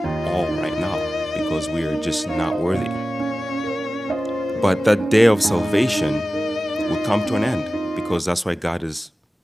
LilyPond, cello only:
\new Staff \with { instrumentName = "Cello" } { \time 6/8 \key aes \major \tempo 4. = 44 f'4. ees'4. | des'4. f'8 des'8 ees'8~ | ees'4. f'8 ees'8 f'8 | }